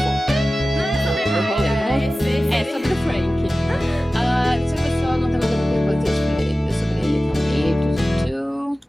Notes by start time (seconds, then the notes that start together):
Already playing: C#2 E4 G#4 F#5
0.00 C#4
0.28 C#2 C#3 G#3 C#4 E4 G#4 E5
0.60 C#2
0.92 C#2 G#3 C#4 E4 G#4
1.25 G#2 C#4 E4 G#4
1.58 C#2 G#3 C#4 E4 G#4
1.90 C#2
2.20 D#2 G#3 C#4 E4 G#4
2.52 C#4 E4 G#4
2.83 E1 E3 F#3 B3 E4 G#4
3.16 E1
3.49 E1 E3 F#3 B3 E4 G#4
3.81 E1 B3 E4 G#4
4.12 B1 F#3 B3 E4 G#4
4.44 E1 B3 E4 G#4
4.76 E1 E3 F#3 B3 E4 G#4
5.09 E1
5.41 D2 D3 F#3 D4 E4 A4
5.75 D2
6.05 D2 D3 F#3 D4 E4 A4
6.38 D2 D4 E4 A4
6.69 A1 F#3 D4 E4 A4
7.01 D2 D4 E4 A4
7.33 D2 D3 F#3 D4 E4 A4
7.65 D2
7.96 E1 E3 F#3 B3 E4 G#4